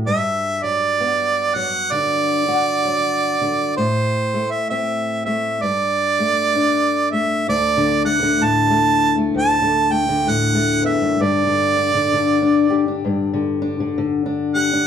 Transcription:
0.00 0.62 F#3 soft
0.06 3.73 G2 medium
0.06 0.65 E5 medium
0.63 1.55 F#3 soft
0.63 1.56 D5 medium
1.00 3.74 B3 medium
1.55 2.84 F#3 medium
1.55 1.93 F#5 loud
1.92 3.40 D3 medium
1.92 3.76 D5 loud
2.48 3.73 F#4 medium
2.85 3.78 F#3 medium
3.41 3.78 D3 medium
3.77 5.63 A2 medium
3.77 4.53 C5 medium
4.34 5.25 A3 medium
4.51 4.70 E5 medium
4.70 5.59 C4 medium
4.70 5.22 E5 medium
5.25 5.59 A3 medium
5.25 5.63 E5 medium
5.62 7.44 G2 medium
5.62 7.11 D5 loud
6.19 7.12 A3 medium
6.56 7.44 D4 medium
7.11 7.45 A3 soft
7.11 7.46 E5 medium
7.48 9.33 D2 medium
7.48 8.01 D5 medium
7.77 8.22 D3 medium
8.05 8.69 A3 medium
8.05 8.45 F#5 medium
8.23 9.61 D3 medium
8.41 9.62 A2 medium
8.41 9.21 A5 loud
8.70 9.16 A3 medium
9.17 9.90 A3 medium
9.34 10.82 D2 medium
9.34 9.94 A5 loud
9.62 10.08 D3 medium
9.91 10.54 A3 medium
9.91 10.31 G5 loud
10.09 11.46 D3 medium
10.27 11.20 A2 medium
10.27 10.84 F#5 loud
10.55 11.20 A3 medium
10.82 11.01 E2 medium
10.82 11.23 E5 medium
11.02 11.19 F#2 medium
11.20 13.04 G2 medium
11.20 13.06 D5 medium
11.47 11.93 D3 medium
11.76 12.41 D4 medium
11.94 12.12 D3 medium
12.13 13.32 D3 medium
12.42 12.87 D4 medium
12.70 14.55 G4 medium
12.88 13.61 D4 medium
13.05 14.86 G2 medium
13.34 13.79 D3 medium
13.62 14.25 D4 medium
13.80 13.97 D3 medium
13.98 14.86 D3 medium
14.26 14.72 D4 medium
14.55 14.86 G4 medium
14.55 14.86 F#5 loud
14.73 14.86 D4 medium

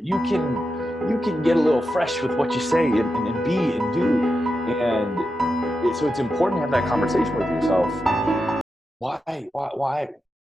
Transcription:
0.12 1.40 E2 medium
0.12 0.48 B5 medium
0.34 0.70 B3 soft
0.34 0.70 G#4 soft
0.56 0.92 B5 medium
0.79 1.15 B4 soft
1.01 1.36 B3 soft
1.01 1.36 G#4 soft
1.23 1.57 B5 soft
1.45 2.67 E2 medium
1.45 1.79 B4 medium
1.66 2.00 B3 soft
1.66 2.00 G#4 soft
1.88 2.21 B5 medium
2.07 2.41 B4 medium
2.29 2.62 B3 soft
2.29 2.63 G#4 soft
2.50 2.70 B5 medium
2.71 3.98 E2 medium
2.71 3.05 B5 medium
2.93 3.27 B3 medium
2.93 3.27 G#4 medium
3.14 3.50 B5 medium
3.35 3.71 B4 medium
3.57 3.93 B3 medium
3.57 3.93 G#4 medium
3.80 4.15 B5 medium
4.01 5.36 E2 medium
4.01 4.37 B4 medium
4.23 4.60 B3 soft
4.23 4.60 G#4 medium
4.46 4.83 B5 medium
4.68 5.07 B4 medium
4.91 5.30 B3 soft
4.91 5.30 G#4 medium
5.17 5.38 B5 medium
5.40 6.69 E2 medium
5.40 5.76 B5 medium
5.62 5.98 B3 soft
5.62 5.98 G#4 soft
5.86 6.21 B5 medium
6.07 6.43 G#5 medium
6.30 6.65 B3 soft
6.30 6.65 G#4 soft
6.52 6.73 B5 soft
6.74 8.01 G#1 medium
6.74 7.09 B5 medium
6.95 7.31 B3 soft
6.95 7.31 E4 medium
7.19 7.53 B5 medium
7.40 7.75 E5 medium
7.62 7.96 B3 soft
7.62 7.96 E4 soft
7.83 8.05 B5 medium
8.06 8.61 A1 medium
8.06 8.40 A5 medium
8.27 8.61 C#4 medium
8.27 8.61 E4 medium
8.48 8.61 A5 medium

